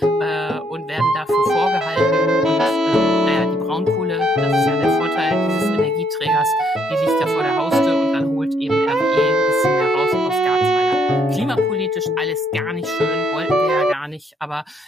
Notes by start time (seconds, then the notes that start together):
Already playing: E4
0.02 E3 G#4
0.50 B3
0.98 B2 C6
1.29 G#4
1.33 C6
1.46 B3 G#4
1.50 G5
1.66 G5
1.81 E5
1.96 A2 E3 C#4 E4 C5
2.00 A4
2.12 C5
2.27 C5
2.43 E3 E4
2.60 B3 C#4 E4
2.93 D3 F#3 A3 D4
3.39 F#3
3.86 A2 A4
4.21 G5
4.36 C#3 E5
4.52 G5
4.66 D3 E5
4.83 E3 B3 E4 G#4 G5
5.00 E5
5.16 G5
5.30 F#3 E5
5.48 E5
5.61 G#3
5.77 A2 A4
6.25 E3 A5
6.61 F#5
6.75 A2 E5
6.93 C#5
7.07 E4 B4
7.23 E3 E4 A4
7.41 F#4
7.59 E4
7.72 A2 B3 C#4 E4
8.20 E3
8.69 A2 A4
8.87 C5
9.00 E4
9.17 E3 A4
9.64 D3 F#4
9.81 A4
9.96 A4
10.13 F#3 E4
10.30 F#4
10.61 A2
10.92 D4
11.09 C#3
11.40 B2
11.57 A2 A4
12.06 E3
12.53 A2
12.83 E4
12.87 E5
13.00 E3 A4
13.49 D3 F#4 D5
13.68 C5
13.82 D5